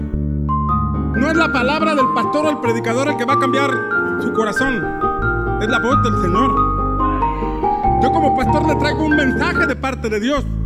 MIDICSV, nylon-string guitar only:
0, 0, Header, 1, 2, 480
1, 0, Start_track
1, 0, Key_signature, -4, "major"
1, 0, Tempo, 432900
1, 762, Time_signature, 6, 3, 24, 8
1, 10775, End_track
2, 0, Start_track
2, 0, Title_t, "Nylon-string guitar"
2, 0, Program_c, 0, 24
2, 769, Note_on_c, 0, 44, 47
2, 1039, Note_on_c, 0, 56, 32
2, 1044, Note_on_c, 0, 60, 29
2, 1048, Note_on_c, 0, 63, 33
2, 1246, Note_off_c, 0, 44, 0
2, 1266, Note_off_c, 0, 56, 0
2, 1272, Note_off_c, 0, 60, 0
2, 1277, Note_off_c, 0, 63, 0
2, 1280, Note_on_c, 0, 56, 31
2, 1285, Note_on_c, 0, 60, 27
2, 1290, Note_on_c, 0, 63, 41
2, 1508, Note_on_c, 0, 51, 44
2, 1665, Note_off_c, 0, 56, 0
2, 1668, Note_off_c, 0, 60, 0
2, 1671, Note_off_c, 0, 63, 0
2, 1761, Note_on_c, 0, 56, 29
2, 1770, Note_on_c, 0, 60, 22
2, 1775, Note_on_c, 0, 63, 33
2, 1967, Note_off_c, 0, 56, 0
2, 1976, Note_off_c, 0, 51, 0
2, 1980, Note_off_c, 0, 63, 0
2, 1981, Note_on_c, 0, 56, 35
2, 1982, Note_off_c, 0, 60, 0
2, 1994, Note_on_c, 0, 60, 24
2, 1997, Note_on_c, 0, 63, 34
2, 2166, Note_off_c, 0, 56, 0
2, 2174, Note_off_c, 0, 63, 0
2, 2175, Note_off_c, 0, 60, 0
2, 2224, Note_on_c, 0, 51, 44
2, 2472, Note_on_c, 0, 58, 33
2, 2481, Note_on_c, 0, 67, 38
2, 2483, Note_on_c, 0, 63, 26
2, 2682, Note_off_c, 0, 58, 0
2, 2692, Note_off_c, 0, 63, 0
2, 2692, Note_off_c, 0, 67, 0
2, 2694, Note_off_c, 0, 51, 0
2, 2695, Note_on_c, 0, 58, 37
2, 2704, Note_on_c, 0, 63, 31
2, 2706, Note_on_c, 0, 67, 37
2, 2934, Note_on_c, 0, 46, 40
2, 3089, Note_off_c, 0, 58, 0
2, 3095, Note_off_c, 0, 63, 0
2, 3095, Note_off_c, 0, 67, 0
2, 3194, Note_on_c, 0, 58, 25
2, 3201, Note_on_c, 0, 63, 28
2, 3201, Note_on_c, 0, 67, 33
2, 3397, Note_off_c, 0, 58, 0
2, 3398, Note_off_c, 0, 63, 0
2, 3402, Note_off_c, 0, 67, 0
2, 3407, Note_off_c, 0, 46, 0
2, 3409, Note_on_c, 0, 58, 38
2, 3413, Note_on_c, 0, 63, 27
2, 3415, Note_on_c, 0, 67, 35
2, 3599, Note_off_c, 0, 58, 0
2, 3600, Note_off_c, 0, 63, 0
2, 3602, Note_off_c, 0, 67, 0
2, 3658, Note_on_c, 0, 46, 55
2, 3912, Note_on_c, 0, 62, 31
2, 3917, Note_on_c, 0, 58, 31
2, 3922, Note_on_c, 0, 68, 39
2, 4128, Note_off_c, 0, 46, 0
2, 4136, Note_off_c, 0, 58, 0
2, 4136, Note_off_c, 0, 62, 0
2, 4141, Note_off_c, 0, 68, 0
2, 4148, Note_on_c, 0, 58, 35
2, 4152, Note_on_c, 0, 62, 31
2, 4155, Note_on_c, 0, 68, 46
2, 4374, Note_on_c, 0, 41, 43
2, 4535, Note_off_c, 0, 58, 0
2, 4535, Note_off_c, 0, 62, 0
2, 4538, Note_off_c, 0, 68, 0
2, 4638, Note_on_c, 0, 58, 30
2, 4641, Note_on_c, 0, 68, 34
2, 4644, Note_on_c, 0, 62, 30
2, 4844, Note_off_c, 0, 41, 0
2, 4848, Note_off_c, 0, 68, 0
2, 4850, Note_off_c, 0, 58, 0
2, 4850, Note_off_c, 0, 62, 0
2, 4861, Note_on_c, 0, 58, 36
2, 4865, Note_on_c, 0, 62, 31
2, 4866, Note_on_c, 0, 68, 36
2, 5044, Note_off_c, 0, 68, 0
2, 5045, Note_off_c, 0, 58, 0
2, 5045, Note_off_c, 0, 62, 0
2, 5092, Note_on_c, 0, 51, 54
2, 5342, Note_on_c, 0, 58, 36
2, 5349, Note_on_c, 0, 63, 35
2, 5350, Note_on_c, 0, 67, 36
2, 5562, Note_off_c, 0, 67, 0
2, 5564, Note_off_c, 0, 51, 0
2, 5565, Note_off_c, 0, 58, 0
2, 5567, Note_off_c, 0, 63, 0
2, 5577, Note_on_c, 0, 58, 41
2, 5578, Note_on_c, 0, 67, 46
2, 5580, Note_on_c, 0, 63, 39
2, 5786, Note_on_c, 0, 46, 46
2, 5969, Note_off_c, 0, 67, 0
2, 5971, Note_off_c, 0, 58, 0
2, 5972, Note_off_c, 0, 63, 0
2, 6051, Note_on_c, 0, 58, 32
2, 6056, Note_on_c, 0, 63, 31
2, 6063, Note_on_c, 0, 67, 42
2, 6275, Note_off_c, 0, 46, 0
2, 6275, Note_off_c, 0, 58, 0
2, 6281, Note_off_c, 0, 63, 0
2, 6286, Note_off_c, 0, 67, 0
2, 6289, Note_on_c, 0, 58, 39
2, 6294, Note_on_c, 0, 63, 36
2, 6299, Note_on_c, 0, 67, 40
2, 6480, Note_off_c, 0, 58, 0
2, 6483, Note_off_c, 0, 63, 0
2, 6486, Note_off_c, 0, 67, 0
2, 6539, Note_on_c, 0, 44, 50
2, 6784, Note_on_c, 0, 60, 39
2, 6790, Note_on_c, 0, 63, 31
2, 6797, Note_on_c, 0, 68, 43
2, 6998, Note_off_c, 0, 60, 0
2, 7009, Note_off_c, 0, 63, 0
2, 7011, Note_on_c, 0, 60, 39
2, 7012, Note_off_c, 0, 44, 0
2, 7014, Note_off_c, 0, 68, 0
2, 7023, Note_on_c, 0, 63, 39
2, 7027, Note_on_c, 0, 68, 37
2, 7253, Note_on_c, 0, 51, 39
2, 7405, Note_off_c, 0, 60, 0
2, 7412, Note_off_c, 0, 63, 0
2, 7415, Note_off_c, 0, 68, 0
2, 7515, Note_on_c, 0, 60, 33
2, 7521, Note_on_c, 0, 63, 31
2, 7527, Note_on_c, 0, 68, 42
2, 7724, Note_off_c, 0, 51, 0
2, 7732, Note_off_c, 0, 63, 0
2, 7736, Note_off_c, 0, 60, 0
2, 7745, Note_off_c, 0, 68, 0
2, 7746, Note_on_c, 0, 63, 36
2, 7749, Note_on_c, 0, 60, 35
2, 7759, Note_on_c, 0, 68, 40
2, 7925, Note_off_c, 0, 63, 0
2, 7928, Note_off_c, 0, 60, 0
2, 7933, Note_off_c, 0, 68, 0
2, 7989, Note_on_c, 0, 51, 54
2, 8219, Note_on_c, 0, 58, 38
2, 8224, Note_on_c, 0, 63, 32
2, 8231, Note_on_c, 0, 67, 45
2, 8439, Note_off_c, 0, 63, 0
2, 8440, Note_off_c, 0, 58, 0
2, 8440, Note_off_c, 0, 67, 0
2, 8447, Note_off_c, 0, 51, 0
2, 8452, Note_on_c, 0, 58, 41
2, 8453, Note_on_c, 0, 63, 40
2, 8456, Note_on_c, 0, 67, 50
2, 8687, Note_on_c, 0, 46, 54
2, 8840, Note_off_c, 0, 58, 0
2, 8840, Note_off_c, 0, 63, 0
2, 8840, Note_off_c, 0, 67, 0
2, 8931, Note_on_c, 0, 58, 41
2, 8936, Note_on_c, 0, 63, 34
2, 8943, Note_on_c, 0, 67, 38
2, 9144, Note_off_c, 0, 58, 0
2, 9144, Note_off_c, 0, 63, 0
2, 9155, Note_off_c, 0, 46, 0
2, 9155, Note_off_c, 0, 67, 0
2, 9157, Note_on_c, 0, 58, 37
2, 9159, Note_on_c, 0, 63, 39
2, 9168, Note_on_c, 0, 67, 41
2, 9345, Note_off_c, 0, 58, 0
2, 9345, Note_off_c, 0, 63, 0
2, 9352, Note_off_c, 0, 67, 0
2, 9379, Note_on_c, 0, 46, 66
2, 9640, Note_on_c, 0, 58, 43
2, 9642, Note_on_c, 0, 62, 37
2, 9656, Note_on_c, 0, 68, 48
2, 9848, Note_off_c, 0, 58, 0
2, 9854, Note_off_c, 0, 62, 0
2, 9860, Note_off_c, 0, 68, 0
2, 9861, Note_off_c, 0, 46, 0
2, 9861, Note_on_c, 0, 58, 50
2, 9868, Note_on_c, 0, 62, 44
2, 9874, Note_on_c, 0, 68, 49
2, 10101, Note_on_c, 0, 41, 50
2, 10261, Note_off_c, 0, 58, 0
2, 10265, Note_off_c, 0, 62, 0
2, 10268, Note_off_c, 0, 68, 0
2, 10371, Note_on_c, 0, 58, 35
2, 10376, Note_on_c, 0, 62, 33
2, 10380, Note_on_c, 0, 68, 35
2, 10581, Note_off_c, 0, 41, 0
2, 10585, Note_off_c, 0, 58, 0
2, 10590, Note_off_c, 0, 62, 0
2, 10592, Note_off_c, 0, 68, 0
2, 10598, Note_on_c, 0, 58, 35
2, 10601, Note_on_c, 0, 62, 31
2, 10609, Note_on_c, 0, 68, 48
2, 10775, Note_off_c, 0, 58, 0
2, 10775, Note_off_c, 0, 62, 0
2, 10775, Note_off_c, 0, 68, 0
2, 10775, End_track
0, 0, End_of_file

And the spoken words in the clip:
No es la palabra del pastor o el predicador el que va a cambiar su corazón. Es la voz del Señor. Yo como pastor le traigo un mensaje de parte de Dios,